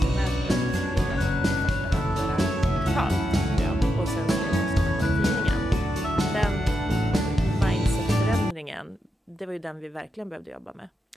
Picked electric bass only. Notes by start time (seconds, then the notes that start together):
0.01 B1
0.51 B2
0.74 F#2
0.97 F#1
1.21 F#1
1.92 F#1
2.40 F#2
2.63 F#1
2.87 C#2
3.11 F#2
3.34 C#2
3.58 D2
3.81 A1
4.29 A2
4.52 F#2
4.76 E2
5.01 C#2
5.72 D2
6.18 D3
6.43 D2
6.90 A1
7.14 D2
7.38 A1
7.62 A1
8.09 A2
8.33 F#2